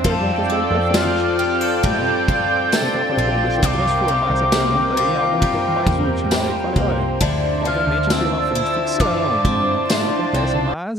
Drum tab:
RD |x-x-x-x-|x-x-x-x-|x-x-x-x-|
TB |--x---x-|--x---x-|--x---x-|
SD |--o---o-|--o---o-|--o---o-|
BD |o---oo--|o---oo-o|o---oo--|